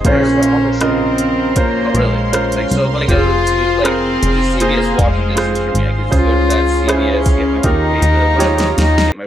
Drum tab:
HH |x-x-x-x-x-x-xxx-|x-x-x-x-x-x-xxx-|x-x-x-x-x-x-xxx-|
SD |----r-------r---|----r-------r---|----r-------oooo|
BD |o-------o-------|o---------o-----|o-----o-o-------|